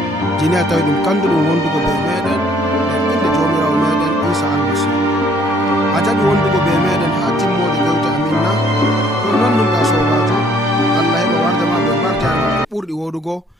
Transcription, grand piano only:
0.00 0.24 F2 soft
0.00 0.24 A#3 soft
0.00 0.24 D4 soft
0.00 0.24 F4 soft
0.21 0.72 G2 soft
0.74 1.21 D4 soft
0.74 1.21 G4 soft
1.25 1.71 A#3 soft
1.25 1.72 D4 soft
1.25 1.72 G4 soft
1.75 2.21 D4 soft
1.75 2.21 G4 soft
2.24 2.72 F#2 soft
2.73 3.19 D4 soft
2.73 3.19 A4 soft
3.23 3.69 C4 soft
3.23 3.69 D4 soft
3.23 3.69 A4 soft
3.72 4.18 D4 soft
3.72 4.18 A4 soft
4.21 4.70 G2 soft
4.71 5.16 D4 soft
4.71 5.17 G4 soft
5.21 5.66 A#3 soft
5.21 5.66 D4 soft
5.21 5.66 G4 soft
5.70 6.15 D4 soft
5.70 6.16 G4 soft
6.21 6.71 D2 soft
6.72 7.21 D4 soft
6.72 7.21 G4 soft
7.26 7.75 A#3 soft
7.26 7.75 D4 soft
7.26 7.76 G4 soft
7.79 8.28 D4 soft
7.79 8.28 G4 soft
8.32 8.80 A2 medium
8.81 9.26 D4 soft
8.81 9.27 F#4 soft
9.32 9.76 A3 soft
9.32 9.77 D4 soft
9.32 9.77 F#4 soft
9.80 10.25 D4 soft
9.80 10.26 F#4 soft
10.29 10.76 A#2 medium
10.78 11.22 D4 soft
10.78 11.22 G4 soft
11.26 11.71 G3 soft
11.26 11.71 D4 soft
11.26 11.71 G4 soft
11.75 12.19 D4 soft
11.75 12.19 G4 soft
12.23 12.65 C2 medium

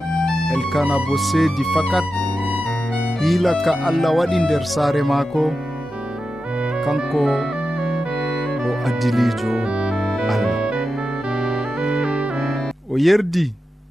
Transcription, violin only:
0.02 0.29 G5 loud
0.28 0.57 A5 loud
0.55 0.81 C#6 loud
0.82 1.07 B5 loud
1.08 1.49 C#6 loud
1.48 1.60 D6 loud
1.60 1.88 C#6 loud
1.87 2.12 B5 loud
2.13 2.38 A#5 loud
2.39 2.67 B5 loud
2.66 2.91 A#5 loud
2.92 3.18 F#5 loud
3.18 3.44 D5 loud
3.45 3.74 E5 loud
3.72 3.98 F#5 loud
3.99 4.07 G5 loud
4.26 4.66 E5 loud
4.68 4.80 C#5 medium
4.80 5.37 C#5 loud
5.36 5.45 B4 medium
5.43 5.52 C#5 medium
5.51 6.19 B4 medium
6.99 7.54 F#4 medium
7.52 8.05 D4 medium
8.05 8.58 F#4 loud
8.59 9.15 D4 medium
9.13 9.65 B3 medium
9.66 10.74 E4 loud
10.72 12.29 D4 medium
12.30 12.58 D4 loud
12.56 12.71 E4 loud

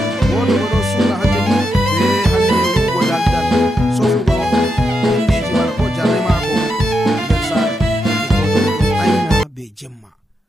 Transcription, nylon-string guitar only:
0.22 0.60 G2 medium
0.47 0.60 B3 medium
0.47 0.60 D4 medium
0.47 0.60 G4 medium
0.71 1.10 G2 medium
0.97 1.11 B3 medium
0.97 1.11 D4 medium
0.97 1.11 G4 medium
1.23 1.61 G2 medium
1.47 1.61 B3 medium
1.47 1.61 D4 medium
1.47 1.62 F#4 medium
1.74 2.12 G2 medium
1.99 2.12 B3 medium
1.99 2.13 D4 medium
1.99 2.13 G4 medium
2.25 2.63 F2 medium
2.50 2.63 C4 medium
2.50 2.63 F4 medium
2.50 2.63 A4 medium
2.76 3.14 C3 medium
3.01 3.14 C4 medium
3.01 3.14 F4 medium
3.01 3.14 A4 medium
3.27 3.65 E2 medium
3.52 3.65 B3 medium
3.52 3.65 E4 medium
3.52 3.65 G#4 medium
3.79 4.16 B2 medium
4.02 4.15 B3 medium
4.02 4.15 E4 medium
4.02 4.15 G#4 loud
4.26 4.65 E2 medium
4.51 4.65 B3 medium
4.51 4.65 E4 medium
4.51 4.65 G#4 medium
4.77 5.15 B2 medium
5.03 5.16 B3 medium
5.03 5.16 E4 medium
5.03 5.16 G#4 medium
5.27 5.65 E2 medium
5.52 5.65 B3 medium
5.52 5.66 E4 medium
5.52 5.66 B4 medium
5.77 6.15 B2 medium
6.03 6.16 B3 medium
6.03 6.16 E4 medium
6.03 6.16 G#4 medium
6.28 6.66 D3 medium
6.52 6.66 A3 medium
6.52 6.66 D4 medium
6.52 6.66 F4 medium
6.78 7.16 A2 medium
7.05 7.17 A3 medium
7.05 7.17 D4 medium
7.05 7.17 F4 medium
7.30 7.67 D3 medium
7.55 7.67 A3 medium
7.55 7.67 D4 medium
7.55 7.67 E4 medium
7.80 8.17 A2 medium
8.05 8.17 A3 medium
8.05 8.17 D4 medium
8.05 8.17 F4 medium
8.31 8.68 G2 medium
8.55 8.67 B3 medium
8.55 8.67 D4 medium
8.55 8.67 G4 medium
8.79 9.17 G2 medium
9.03 9.17 B3 medium
9.03 9.17 D4 medium
9.03 9.17 G4 medium
9.29 9.43 G2 medium

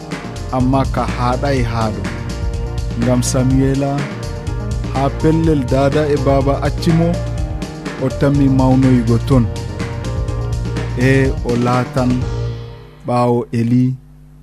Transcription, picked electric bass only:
0.00 0.11 D#3 medium
0.24 0.36 A#2 medium
0.60 0.66 A#2 medium
0.73 0.83 G#3 medium
1.08 1.32 A#2 medium
1.33 1.39 G#2 medium
1.70 1.93 A#2 medium
1.94 2.03 G#2 medium
2.05 2.28 A#2 medium
2.30 2.65 A#2 medium
2.66 2.77 D3 medium
3.02 3.08 D#3 medium
3.26 3.33 F3 medium
3.39 3.45 D3 medium
3.50 3.62 D#3 medium
3.99 4.11 G#3 medium
4.11 4.22 A#2 medium
4.23 4.33 D3 loud
4.36 4.45 D3 medium
4.47 4.54 A#2 medium
4.60 4.70 G#3 medium
4.96 5.19 A#2 medium
5.20 5.26 G#2 medium
5.56 5.80 A#2 medium
5.81 5.90 G#2 medium
5.92 6.15 A#2 medium
6.16 6.52 A#2 medium
6.53 6.64 D3 medium
6.89 6.96 D#3 medium
7.14 7.20 F3 medium
7.26 7.32 D3 medium
7.38 7.85 D#3 medium
7.99 8.10 A#2 medium
8.34 8.41 A#2 medium
8.47 8.57 G#3 medium
8.83 9.06 A#2 medium
9.07 9.13 G#2 medium
9.44 9.67 A#2 medium
9.68 9.78 G#2 medium
9.79 10.03 A#2 medium
10.04 10.39 A#2 medium
10.41 10.52 D3 medium
10.76 10.83 D#3 medium
11.00 11.07 F3 medium
11.13 11.19 D3 medium
11.24 11.36 D#3 medium
11.85 11.95 D3 medium
11.97 12.08 A#2 medium
12.21 12.44 A#2 medium

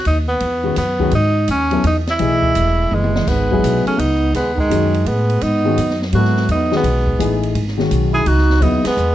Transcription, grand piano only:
0.63 0.75 D#3 medium
0.63 0.76 G#3 medium
0.63 0.76 C#4 medium
0.63 0.77 F#4 medium
1.00 1.11 D#3 medium
1.00 1.12 G#3 medium
1.00 1.12 C#4 medium
1.00 1.12 F#4 medium
1.71 1.83 F#3 medium
1.71 1.83 B3 medium
1.71 1.83 E4 medium
1.71 1.84 A4 medium
2.19 3.19 E3 medium
2.19 3.20 A3 medium
2.19 3.20 G#4 medium
2.19 3.20 D#5 medium
3.51 3.96 F#3 medium
3.51 3.97 B3 medium
3.51 3.97 E4 medium
3.51 3.97 G#4 medium
4.70 4.91 D#3 medium
4.70 4.92 G#3 medium
4.70 4.92 C#4 medium
4.70 4.92 F#4 medium
5.65 5.76 D#3 medium
5.65 5.76 G#3 medium
5.65 5.77 C#4 medium
5.65 5.77 F#4 medium
6.13 6.67 F#3 medium
6.13 6.68 B3 medium
6.13 6.68 E4 medium
6.13 6.68 A4 medium
6.72 6.83 D#3 medium
6.72 6.83 G#3 medium
6.72 6.83 C#4 medium
6.72 6.84 F#4 medium
7.19 7.55 E3 medium
7.19 7.55 A3 medium
7.19 7.55 D#4 medium
7.19 7.56 G#4 medium
7.77 8.23 D#3 medium
7.77 8.24 G#3 medium
7.77 8.24 C#4 medium
7.77 8.25 F#4 medium
8.61 8.82 C#3 medium
8.61 8.83 F#3 medium
8.61 8.83 B3 medium
8.61 8.84 E4 medium

